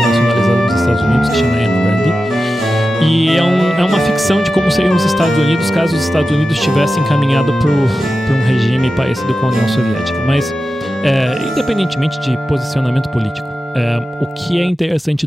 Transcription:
<<
  \new Staff \with { instrumentName = "Oboe" } { \time 4/4 \key d \minor \tempo 4 = 86 d''4 f''4 e''4. d''8 | cis''8 r8 e''4 d''4. c''8 | bes'4 d''4 c''4. bes'8 | a'4 bes'8 c''8 cis''8 d''8 cis''4 |
f''1 | }
  \new Staff \with { instrumentName = "Harpsichord" } { \time 4/4 \key d \minor <bes d' f'>2 <b d' gis'>2 | <a e' g'>2 <a d' f'>2 | <bes d' f'>2 <bes ees' g'>2 | <a d' f'>2 <a e' g'>2 |
<d a d' a' d''>1 | }
  \new Staff \with { instrumentName = "Harpsichord" } { \clef bass \time 4/4 \key d \minor bes,8 g,8 f,8 d,8 e,8 fis,8 gis,8 b,8 | a,8 bes,8 cis8 e8 d8 g,8 d,8 g,8 | bes,8 g,8 f,8 a,8 g,8 a,8 bes,8 g,8 | a,8 g,8 f,8 g,8 a,8 f,8 e,8 g,8 |
r1 | }
  \new Staff \with { instrumentName = "Cello" } { \clef bass \time 4/4 \key d \minor bes,8 g,8 f,8 d,8 e,8 fis,8 gis,8 b,8 | a,8 bes,8 cis8 e8 d8 g,8 d,8 g,8 | bes,8 g,8 f,8 a,8 g,8 a,8 bes,8 g,8 | a,8 g,8 f,8 g,8 a,8 f,8 e,8 g,8 |
d1 | }
>>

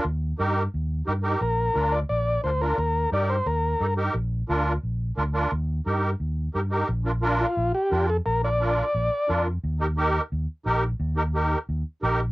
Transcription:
<<
  \new Staff \with { instrumentName = "Transistor combo organ" } { \time 4/4 \key bes \major \tempo 4 = 175 r1 | bes'4. d''8 d''4 c''8 bes'8 | bes'4 d''8 c''8 bes'4. r8 | r1 |
r1 | r4. f'4 g'4 a'8 | bes'8 d''2. r8 | r1 |
r1 | }
  \new Staff \with { instrumentName = "Accordion" } { \time 4/4 \key bes \major r4 <ees' g' bes'>8 r4. <ees' g' bes'>8 <ees' g' bes'>8 | r4 <d' f' bes'>8 r4. <d' f' bes'>8 <d' f' bes'>8 | r4 <ees' g' bes'>8 r4. <ees' g' a'>8 <ees' g' bes'>8 | r4 <d' f' bes'>8 r4. <d' f' bes'>8 <d' f' bes'>8 |
r4 <ees' g' bes'>8 r4. <ees' g' bes'>8 <ees' g' bes'>8 | r8 <d' f' bes'>8 <d' f' bes'>8 r4. <d' f' bes'>8 r8 | r8 <d' f' bes'>8 <d' f' bes'>8 r4. <d' f' bes'>8 r8 | r8 <ees' g' bes'>8 <ees' g' bes'>8 r4. <ees' g' bes'>8 r8 |
r8 <ees' g' bes'>8 <ees' g' bes'>8 r4. <ees' g' bes'>8 r8 | }
  \new Staff \with { instrumentName = "Fingered electric bass" } { \clef bass \time 4/4 \key bes \major ees,4 g,4 ees,4 g,4 | bes,,4 d,4 bes,,4 d,4 | ees,4 g,4 ees,4 g,4 | bes,,4 d,4 bes,,4 d,4 |
ees,4 g,4 ees,4 g,4 | bes,,2 bes,,8 r8 f,4 | bes,,2 bes,,8 r8 f,4 | ees,2 ees,8 r8 bes,,4 |
ees,2 ees,8 r8 bes,,4 | }
>>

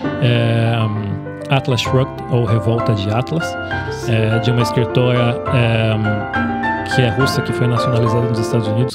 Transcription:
\new Staff \with { instrumentName = "Grand piano" } { \time 6/8 \key c \major \tempo 4. = 67 << { d'4. r4. | <c'' g'' c'''>4 <d'' d'''>8 <e'' c''' e'''>4 <f'' f'''>8 | <g'' g'''>4 <f'' f'''>8 <d'' a'' d'''>4 <d'' d'''>8 | <e'' c''' e'''>4 <f'' f'''>8 <g'' e''' g'''>8 <a'' a'''>8 <g'' g'''>8 |
<f'' c''' f'''>4 <d'' d'''>8 <c'' a'' c'''>4 r8 | } \\ { <g,, g,>16 d16 c''16 d''16 g''16 c'''16 g,16 d16 b'16 d''16 g''16 b''16 | c,16 e'16 g'16 e'16 c'16 e'16 c'16 e'16 g'16 e'16 c'16 e'16 | c,16 a'16 f'16 a'16 c'16 a'16 a16 a'16 f'16 a'16 c'16 a'16 | c,16 g'16 e'16 g'16 c'16 g'16 bes,,16 g'16 e'16 g'16 c'16 g'16 |
a,,16 a'16 f'16 a'16 c'16 a'16 a16 a'16 f'16 a'16 c'16 a'16 | } >> }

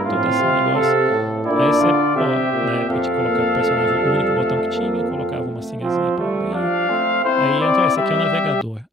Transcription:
<<
  \new Staff \with { instrumentName = "Cornet" } { \time 4/4 \key f \major \tempo 4 = 84 f''4. r8 d''4 e''4 | f''2.~ f''8 r8 | r4 f''4 c''8 d''8 e''4 | }
  \new Staff \with { instrumentName = "Flugelhorn" } { \time 4/4 \key f \major f'4 a'8 r8 e'8 f'8 g'4 | a'2.~ a'8 r8 | c'8 a8 d'8 c'8 e'4 g'4 | }
  \new Staff \with { instrumentName = "Trombone" } { \time 4/4 \key f \major c'4. r8 d'4 c'4 | c'8 bes8 a8 g8 a8 bes8 c'8 a8 | f8 g8 f8 a8 c'8 c'8 g4 | }
  \new Staff \with { instrumentName = "Bass trombone" } { \clef bass \time 4/4 \key f \major a,8 c8 c8 a,8 bes,8 d8 c8 bes,8 | f,2.~ f,8 r8 | r1 | }
>>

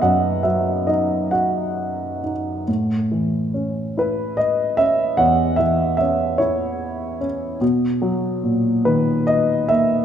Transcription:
<<
  \new Staff \with { instrumentName = "Grand piano" } { \time 6/8 \key b \major \tempo 4. = 48 << { fis''8 e''8 dis''8 fis''4 r8 | r4. b'8 dis''8 e''8 | fis''8 e''8 e''8 cis''4 r8 | r4. b'8 dis''8 e''8 | } \\ { dis''4. r4. | r2. | cis''4. r4. | r2. | } >> }
  \new Staff \with { instrumentName = "Grand piano" } { \time 6/8 \key b \major <fis, b fis'>8 fis8 dis'8 fis'4 dis'8 | a,8 e8 cis'8 e'4 cis'8 | e,8 e8 cis'8 e'4 cis'8 | b,8 fis8 ais,8 dis4 ais8 | }
>>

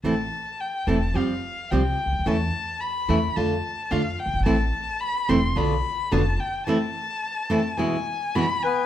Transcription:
<<
  \new Staff \with { instrumentName = "Violin" } { \time 4/4 \key a \minor \tempo 4 = 108 a''4 g''8 a''8 f''4 g''4 | a''4 b''4 a''4 f''8 g''8 | a''4 b''8 c'''8 b''4 a''8 g''8 | a''2 gis''4 b''8 gis''8 | }
  \new Staff \with { instrumentName = "Bandoneon" } { \time 4/4 \key a \minor r1 | r1 | r1 | r2. r8 <b b'>8 | }
  \new Staff \with { instrumentName = "Nylon-string guitar" } { \time 4/4 \key a \minor <e a c' e'>8 r4 <e a c' e'>8 <f g c' g'>8 r8 <f g c' g'>8 r8 | <e a cis' e'>8 r4 <e a cis' e'>8 <d a d' f'>8 r8 <d a d' f'>8 r8 | <e a c' e'>8 r4 <e a c' e'>8 <b, d b d' f'>8 r8 <b, d b d' f'>8 r8 | <e a c' e'>8 r4 <e a c' e'>8 <b, e gis b e'>8 r8 <b, e gis b e'>8 r8 | }
  \new Staff \with { instrumentName = "Upright bass" } { \clef bass \time 4/4 \key a \minor a,,16. r4 r32 e,,16. r32 f,16. r8 r32 c,16. r16 cis,32 d,32 dis,32 | e,16. r4 r32 e,16. r32 f,16. r8 r32 f,16. r16 fis,,32 g,,32 gis,,32 | a,,16. r4 r32 e,,16. r32 b,,16. r8 r32 f,,16. r8 r32 | r1 | }
>>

